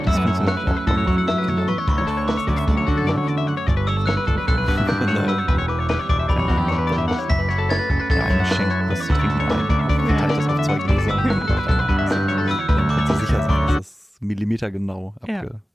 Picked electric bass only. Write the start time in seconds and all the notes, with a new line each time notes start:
0.07 F#2
0.67 F#2
0.87 A2
1.07 F#3
1.88 D2
2.48 D2
2.68 D2
2.88 D3
3.67 G1
4.28 G1
4.48 B1
4.68 G2
5.48 E1
6.09 E1
6.29 E1
6.49 E2
7.30 F#1
7.90 F#1
8.10 A1
8.30 F#2
9.10 D2
9.69 D2
9.89 D2
10.09 D3
10.89 G1
11.49 G1
11.69 B1
11.89 G2
12.69 D2
13.29 D2
13.49 D2
13.69 D3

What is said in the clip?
Das Ja. funktioniert auch bei meinen Kindern gut. Das ist auch sehr fair Na? einfach. Das ist eine gute Sache. Wenn da irgendwie, keine Ahnung, irgendwas. Der eine schenkt was zu trinken ein, auf, Ja. verteilt das auf zwei Gläser, Ja. dann darf der andere aussuchen. Und dann kannst du sicher sein, dass das millimetergenau abge, Ja.